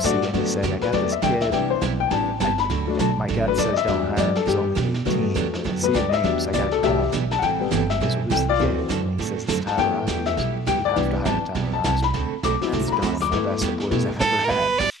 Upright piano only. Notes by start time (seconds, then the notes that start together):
0.04 F#3 A3 D4 F#4 D5
0.33 F#3 A3 B3
0.82 B4
0.93 F#3 A3 B3 D5
1.12 E5
1.23 G5
1.42 E5
1.52 E3 B3 D4 G5
1.70 C5
2.00 G5
2.08 E3 B3 D4 G#5
2.12 A5
2.41 A5
2.60 B5
2.87 F#3 A3 D4
3.00 A5
3.46 F#3 A3 D4 B4
3.59 D5
3.73 D#5
3.77 E5
3.88 F#3 G3 D4
4.18 D5
4.37 A4
4.48 G4
5.05 F#3 A3 B3
5.82 F#3 A3 B3 B4
5.95 D5
6.09 D#5
6.14 E5
6.24 F#3 G3 D4
6.54 D5
6.72 A4
6.83 F#3 G3 D4 G4 E5
7.32 A5
7.39 F#5
7.43 G5
7.60 C3 G3 B3
7.90 E5
8.32 G5
8.49 F4 D5
8.60 E3 F#3 C4
9.67 A5
9.74 E3 A3 F#5
9.78 B3 G5
10.26 E5
10.68 G5
10.85 D5
10.96 E3 B3 D4
11.26 A5
11.73 A5
11.85 A5
12.04 B5
12.44 D6
12.61 F#3 C4 E4
12.88 A#5
12.92 B5
13.22 D6
13.32 A3 B3 E4
13.90 A3 B3 E4